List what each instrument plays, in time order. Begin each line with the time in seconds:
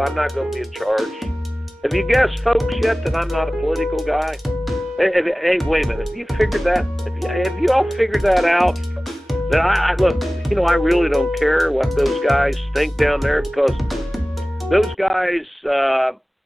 Already playing: 808-style bass D#2
0.06 grand piano A#4, closed hi-hat
0.29 closed hi-hat
0.41 grand piano G#4
0.53 closed hi-hat
0.64 closed hi-hat
0.76 grand piano A#4, open hi-hat
0.99 grand piano A#4, snare, closed hi-hat
1.22 808-style bass D#2, kick, closed hi-hat
1.45 closed hi-hat
1.68 closed hi-hat
1.91 808-style bass G#1, grand piano B4, kick, closed hi-hat
2.14 808-style bass G#1, kick, closed hi-hat
2.26 grand piano A#4
2.37 closed hi-hat
2.60 808-style bass G#1, grand piano B4, kick, closed hi-hat
2.72 808-style bass D#2, kick
2.83 grand piano D#5, snare, closed hi-hat
3.07 808-style bass G#1, kick, closed hi-hat
3.14 closed hi-hat
3.22 closed hi-hat
3.30 grand piano B4, closed hi-hat
3.53 grand piano G#4
3.76 grand piano B4, closed hi-hat
3.99 closed hi-hat
4.10 grand piano A#4
4.22 closed hi-hat
4.28 closed hi-hat
4.33 closed hi-hat
4.39 closed hi-hat
4.45 808-style bass G#1, grand piano B4, kick, closed hi-hat
4.68 grand piano B4, kick, snare
5.60 808-style bass D#1, grand piano A#4, kick, closed hi-hat
5.83 808-style bass D#1, kick, closed hi-hat
5.95 grand piano G#4
6.06 closed hi-hat
6.29 808-style bass D#1, grand piano A#4, kick, closed hi-hat
6.41 808-style bass D#1, kick
6.53 grand piano C#5, snare, closed hi-hat
6.76 808-style bass D#2, kick, closed hi-hat
6.98 grand piano A#4, closed hi-hat
7.22 grand piano F#4, closed hi-hat
7.45 grand piano A#4, closed hi-hat
7.68 closed hi-hat
7.80 grand piano G#4
7.91 closed hi-hat
8.14 808-style bass D#1, grand piano A#4, kick, closed hi-hat
8.20 closed hi-hat
8.26 closed hi-hat
8.31 closed hi-hat
8.37 grand piano A#4, snare, closed hi-hat
8.60 808-style bass D#2, kick, closed hi-hat
8.68 closed hi-hat
8.76 closed hi-hat
8.84 closed hi-hat
9.07 snare, open hi-hat
9.30 808-style bass G#1, grand piano B4, kick, closed hi-hat
9.53 808-style bass G#1, kick, closed hi-hat
9.64 grand piano A#4
9.76 closed hi-hat
9.99 808-style bass G#1, grand piano B4, kick, closed hi-hat
10.10 808-style bass D#2, kick
10.22 grand piano D#5, snare, closed hi-hat
10.45 808-style bass G#1, kick, closed hi-hat
10.68 grand piano B4, closed hi-hat
10.91 grand piano G#4, closed hi-hat
11.14 grand piano B4, closed hi-hat
11.37 closed hi-hat
11.49 grand piano A#4
11.60 closed hi-hat
11.83 808-style bass G#1, grand piano B4, kick, closed hi-hat
11.91 closed hi-hat
11.99 closed hi-hat
12.06 grand piano B4, snare, closed hi-hat
12.30 808-style bass G#1, kick, closed hi-hat
12.53 closed hi-hat
12.76 open hi-hat
12.99 808-style bass D#1, grand piano A#4, kick, closed hi-hat
13.22 808-style bass D#1, kick, closed hi-hat
13.33 grand piano G#4
13.45 closed hi-hat
13.68 808-style bass D#1, grand piano A#4, kick, closed hi-hat
13.80 808-style bass D#1, kick
13.91 grand piano C#5, snare, closed hi-hat
14.14 808-style bass D#2, kick, closed hi-hat
14.37 grand piano A#4, closed hi-hat
14.60 grand piano F#4, closed hi-hat
14.83 grand piano A#4, closed hi-hat